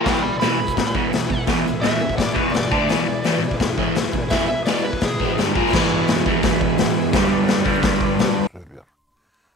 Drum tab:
CC |----------------|----------------|----------------|----------------|
HH |o---o---o---o---|o---o---o---o---|o---o---o---o---|o---o---o---o---|
SD |o---o---o---o---|o---o---o---o---|o---o---o---o---|o---o---o---o---|
BD |o------oo-o---o-|o------oo-o---o-|-------oo-o---o-|o------oo-o---o-|

CC |x---------------|----------------|
HH |----o---o---o---|o---o---o---o---|
SD |o---o---o---o---|o---o---o---o---|
BD |o-----o-o-o-----|o-----o-o-o-----|